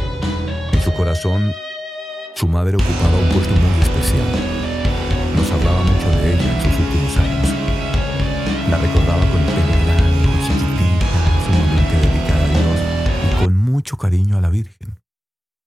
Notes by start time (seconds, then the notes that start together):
Already playing: E1 B4
0.22 E1 B4, snare, open hi-hat
0.48 E1 C#5
0.69 C#5, crash
0.73 D#5, kick
2.79 E1 E2 B2 E3, kick, crash
3.05 E1 B4, kick, open hi-hat
3.30 E1, snare, open hi-hat
3.56 E2 B2 E3, kick, open hi-hat
3.82 E1, kick, open hi-hat
3.86 B4
4.08 E1, kick, open hi-hat
4.33 E1, snare, open hi-hat
4.38 C#5
4.59 E1, open hi-hat
4.64 D5
4.85 E1 E2 B2 E3 B4, kick, open hi-hat
5.10 E1 C#5, kick, open hi-hat
5.37 E1 B4, snare, open hi-hat
5.52 B4
5.61 E1 E2 B2 E3 C#5, kick, open hi-hat
5.87 E1 D5, kick, open hi-hat
6.13 E1, kick, open hi-hat
6.28 C#5
6.39 E1 E5, snare, open hi-hat
6.65 C#2 C#3 G#3 C#4, kick, open hi-hat
6.90 C#2, open hi-hat
7.16 C#2, kick, open hi-hat
7.21 E5
7.42 C#2 C#3 G#3 C#4, snare, open hi-hat
7.68 kick, open hi-hat
7.94 C#2 C#5, kick, open hi-hat
8.20 C#2 D5, kick, open hi-hat
8.46 C#2, snare, open hi-hat
8.50 E5
8.70 C#2 C#3 G#3 C#4, open hi-hat
8.97 C#2 E5, kick, open hi-hat
9.22 C#2, kick, open hi-hat
9.47 C#2 C#3 G#3 C#4, snare, open hi-hat
9.73 C#2, kick, open hi-hat
9.98 C#2 G#5, kick, open hi-hat
10.24 C#2, kick, open hi-hat
10.49 C#2, snare, open hi-hat
10.75 G#2, open hi-hat
11.00 E1 E2 B2 E3 G#5, kick, crash
11.15 snare
11.27 E1 G#5, kick, open hi-hat
11.52 E1, snare, open hi-hat
11.78 E2 B2 E3 E5, kick, open hi-hat
12.03 E1, kick, open hi-hat
12.29 E1, kick, open hi-hat
12.54 E1 D5, snare, open hi-hat
12.80 E1, open hi-hat
13.06 E1 E2 B2 E3 C#5, kick, open hi-hat
13.20 snare
13.31 E1 B4, kick, open hi-hat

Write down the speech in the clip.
En su corazón, su madre ocupaba un puesto muy especial. Nos hablaba mucho de ella en sus últimos años. La recordaba con el pelo blanco, chiquitita, sumamente dedicada a Dios y con mucho cariño a la Virgen.